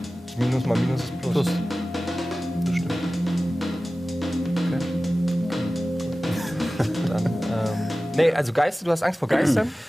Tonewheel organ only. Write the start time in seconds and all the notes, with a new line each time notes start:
0.04 G#3
0.52 C4
0.65 F3
0.88 D#3
1.12 F3
1.23 F3
1.60 G#3
1.95 G#3
2.42 C4
2.55 F3
2.79 D#3
3.03 F3
3.14 F3
3.50 G#3
3.85 G#3
4.33 C4
4.46 F3
4.69 D#3
4.93 F3
5.04 F3
5.41 G#3
5.75 G#3
6.23 F3
6.36 G#3
6.47 D#3
6.60 A#3
6.84 D#4
6.95 F3
7.32 G#3
7.66 G#3
8.14 C4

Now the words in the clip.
Das Minus mal Minus ist Plus. Plus. Das stimmt. Okay. Dann, ähm, nee, also Geister, du hast Angst vor Geistern?